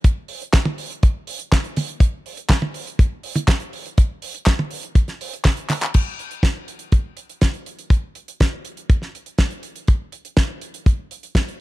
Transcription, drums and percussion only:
0.04 kick, closed hi-hat
0.28 open hi-hat
0.42 closed hi-hat
0.53 kick, snare, clap, closed hi-hat
0.65 high tom
0.78 open hi-hat
0.91 closed hi-hat
1.03 kick, closed hi-hat
1.27 open hi-hat
1.39 closed hi-hat
1.52 kick, snare, clap, closed hi-hat
1.64 closed hi-hat
1.76 open hi-hat, high tom
1.88 closed hi-hat
2.00 kick, closed hi-hat
2.26 open hi-hat
2.37 closed hi-hat
2.50 kick, snare, clap, closed hi-hat
2.62 high tom
2.74 open hi-hat
2.87 closed hi-hat
2.99 kick, closed hi-hat
3.23 open hi-hat
3.35 closed hi-hat, high tom
3.48 kick, snare, clap, closed hi-hat
3.60 closed hi-hat
3.73 open hi-hat
3.86 closed hi-hat
3.98 kick, closed hi-hat
4.22 open hi-hat
4.35 closed hi-hat
4.46 kick, snare, clap, closed hi-hat
4.59 high tom
4.71 open hi-hat
4.83 closed hi-hat
4.95 kick, closed hi-hat
5.08 snare, closed hi-hat
5.21 open hi-hat
5.34 closed hi-hat
5.44 kick, snare, clap, open hi-hat
5.57 closed hi-hat
5.69 clap, open hi-hat, high tom
5.82 clap, closed hi-hat
5.94 kick, closed hi-hat, crash
6.19 closed hi-hat
6.31 closed hi-hat
6.43 kick, snare, closed hi-hat
6.68 closed hi-hat
6.79 closed hi-hat
6.92 kick, closed hi-hat
7.17 closed hi-hat
7.30 closed hi-hat
7.41 kick, snare, closed hi-hat
7.54 closed hi-hat
7.66 closed hi-hat
7.79 closed hi-hat
7.90 kick, closed hi-hat
8.15 closed hi-hat
8.28 closed hi-hat
8.40 kick, snare, closed hi-hat
8.65 closed hi-hat
8.77 closed hi-hat
8.90 kick, closed hi-hat
9.02 snare
9.15 closed hi-hat
9.26 closed hi-hat
9.38 kick, snare, closed hi-hat
9.51 closed hi-hat
9.63 closed hi-hat
9.76 closed hi-hat
9.87 kick, closed hi-hat
10.12 closed hi-hat
10.25 closed hi-hat
10.37 kick, snare, closed hi-hat
10.61 closed hi-hat
10.74 closed hi-hat
10.86 kick, closed hi-hat
11.11 closed hi-hat
11.23 closed hi-hat
11.35 kick, snare, closed hi-hat
11.48 closed hi-hat

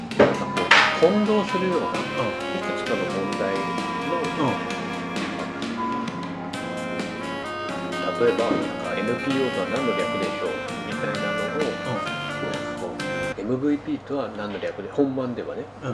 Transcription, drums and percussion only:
0.11 kick, ride
0.34 ride
0.57 snare, ride
0.80 snare, ride
1.02 kick, ride
1.26 kick, snare, ride
1.49 kick, ride
1.72 snare, ride
1.95 snare, ride
2.18 ride
2.40 ride
2.63 ride
2.86 kick, ride
3.10 snare, ride
3.32 kick, ride
3.56 kick, ride
3.78 snare, ride
4.01 ride
4.24 kick, ride
4.48 ride
4.70 kick, snare, ride
4.93 ride
5.16 snare, ride
5.39 snare, ride
5.62 kick, snare
5.92 high tom
6.08 kick, mid tom
6.23 mid tom
6.53 kick, closed hi-hat
6.77 closed hi-hat
6.99 snare, closed hi-hat
7.23 snare, closed hi-hat
7.46 closed hi-hat
7.69 kick, closed hi-hat
7.92 closed hi-hat
8.15 closed hi-hat
8.39 snare, closed hi-hat
8.62 snare, closed hi-hat
8.84 closed hi-hat
9.08 closed hi-hat
9.30 kick, snare, closed hi-hat
9.54 closed hi-hat
9.76 kick, closed hi-hat
9.99 kick, closed hi-hat
10.23 snare, closed hi-hat
10.45 closed hi-hat
10.68 kick, closed hi-hat
10.92 kick, closed hi-hat
11.15 kick, closed hi-hat
11.38 closed hi-hat
11.61 snare, closed hi-hat
11.85 closed hi-hat
12.07 kick, closed hi-hat
12.30 closed hi-hat
12.54 kick, closed hi-hat
12.77 closed hi-hat
13.00 kick, closed hi-hat
13.23 closed hi-hat

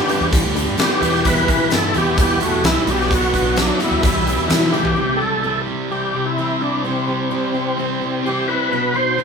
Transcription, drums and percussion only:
0.08 closed hi-hat, tambourine
0.21 tambourine
0.33 kick, closed hi-hat
0.44 tambourine
0.54 closed hi-hat, tambourine
0.78 snare, closed hi-hat, tambourine
1.01 closed hi-hat, tambourine
1.15 snare
1.25 kick, closed hi-hat
1.36 tambourine
1.48 kick, closed hi-hat
1.70 snare, closed hi-hat, tambourine
1.83 tambourine
1.94 closed hi-hat, tambourine
2.18 kick, closed hi-hat
2.29 tambourine
2.40 closed hi-hat, tambourine
2.52 tambourine
2.64 snare, closed hi-hat, tambourine
2.87 closed hi-hat, tambourine
3.01 snare
3.11 kick, closed hi-hat, tambourine
3.22 tambourine
3.34 kick, closed hi-hat
3.46 tambourine
3.56 snare, closed hi-hat, tambourine
3.68 tambourine
3.80 closed hi-hat, tambourine
4.03 kick, closed hi-hat, tambourine
4.15 tambourine
4.27 closed hi-hat, tambourine
4.50 snare, closed hi-hat, tambourine
4.73 high tom, tambourine
4.85 floor tom

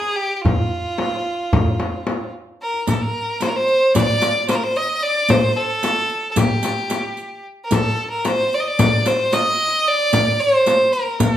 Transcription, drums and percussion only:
0.45 darbuka dum, frame drum
0.98 darbuka tek, frame drum
1.26 darbuka ka
1.53 darbuka dum, frame drum
1.80 darbuka tek, frame drum
2.07 darbuka tek, frame drum
2.74 darbuka ka
2.87 riq, frame drum
3.41 riq, frame drum
3.68 riq
3.95 riq, frame drum
4.22 riq, frame drum
4.49 riq, frame drum
4.76 riq
5.29 riq, frame drum
5.83 riq, frame drum
6.09 riq
6.36 riq, frame drum
6.63 riq, frame drum
6.90 riq, frame drum
7.17 riq
7.71 riq, frame drum
8.25 riq, frame drum
8.53 riq
8.79 riq, frame drum
9.06 riq, frame drum
9.33 riq, frame drum
10.13 riq, frame drum
10.66 riq, frame drum
10.93 riq
11.20 riq, frame drum

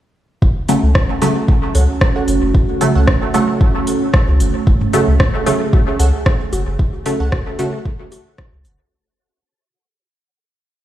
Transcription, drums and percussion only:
0.42 kick
0.69 open hi-hat
0.95 kick, cross-stick
1.22 open hi-hat
1.48 kick
1.75 open hi-hat
2.01 kick, cross-stick
2.28 open hi-hat
2.55 kick
2.81 open hi-hat
3.07 kick, cross-stick
3.34 open hi-hat
3.61 kick
3.87 open hi-hat
4.14 kick, cross-stick
4.40 open hi-hat
4.67 kick
4.81 mid tom
4.93 open hi-hat, low bongo
5.20 kick, cross-stick
5.46 open hi-hat
5.73 kick, low bongo
6.00 open hi-hat
6.26 kick, cross-stick
6.53 open hi-hat, low bongo
6.79 kick
7.06 open hi-hat
7.32 kick, cross-stick, low bongo
7.59 open hi-hat
7.85 kick
8.12 open hi-hat, low bongo
8.38 kick, cross-stick
8.65 open hi-hat

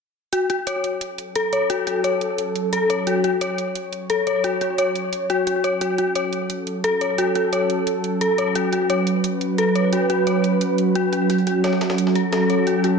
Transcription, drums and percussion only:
0.33 closed hi-hat
0.50 closed hi-hat
0.67 closed hi-hat
0.84 closed hi-hat
1.01 closed hi-hat
1.18 closed hi-hat
1.35 closed hi-hat
1.53 closed hi-hat
1.70 closed hi-hat
1.87 closed hi-hat
2.04 closed hi-hat
2.21 closed hi-hat
2.38 closed hi-hat
2.56 closed hi-hat
2.73 closed hi-hat
2.90 closed hi-hat
3.07 closed hi-hat
3.24 closed hi-hat
3.41 closed hi-hat
3.58 closed hi-hat
3.75 closed hi-hat
3.93 closed hi-hat
4.10 closed hi-hat
4.27 closed hi-hat
4.44 closed hi-hat
4.61 closed hi-hat
4.78 closed hi-hat
4.95 closed hi-hat
5.13 closed hi-hat
5.30 closed hi-hat
5.47 closed hi-hat
5.64 closed hi-hat
5.81 closed hi-hat
5.98 closed hi-hat
6.15 closed hi-hat
6.33 closed hi-hat
6.50 closed hi-hat
6.67 closed hi-hat
6.84 closed hi-hat
7.01 closed hi-hat
7.18 closed hi-hat
7.35 closed hi-hat
7.53 closed hi-hat
7.70 closed hi-hat
7.87 closed hi-hat
8.04 closed hi-hat
8.21 closed hi-hat
8.38 closed hi-hat
8.55 closed hi-hat
8.73 closed hi-hat
8.90 closed hi-hat
9.07 closed hi-hat
9.24 closed hi-hat
9.41 closed hi-hat
9.58 closed hi-hat
9.75 closed hi-hat
9.93 closed hi-hat
10.10 closed hi-hat
10.27 closed hi-hat
10.44 closed hi-hat
10.61 closed hi-hat
10.78 closed hi-hat
10.95 closed hi-hat
11.13 closed hi-hat
11.30 closed hi-hat
11.38 closed hi-hat
11.47 closed hi-hat
11.64 snare, closed hi-hat
11.73 snare
11.81 snare, closed hi-hat
11.90 snare, closed hi-hat
11.98 closed hi-hat
12.07 snare
12.15 closed hi-hat
12.33 snare, closed hi-hat
12.50 closed hi-hat
12.67 closed hi-hat
12.84 closed hi-hat

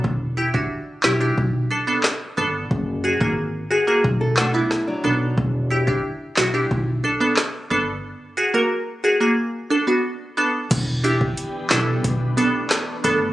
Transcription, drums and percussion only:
0.04 kick
0.54 kick
1.03 snare, clap
1.38 kick
2.03 cross-stick, snare, clap
2.71 kick
3.21 kick
4.04 kick
4.37 snare, clap
4.71 cross-stick, snare
5.38 kick
5.88 kick
6.37 snare, clap
6.71 kick
7.37 cross-stick, snare, clap
10.71 kick, closed hi-hat, crash
11.04 closed hi-hat
11.21 kick
11.37 closed hi-hat
11.70 snare, clap, closed hi-hat
12.04 kick, closed hi-hat
12.38 closed hi-hat
12.70 cross-stick, snare, clap, closed hi-hat
13.04 closed hi-hat

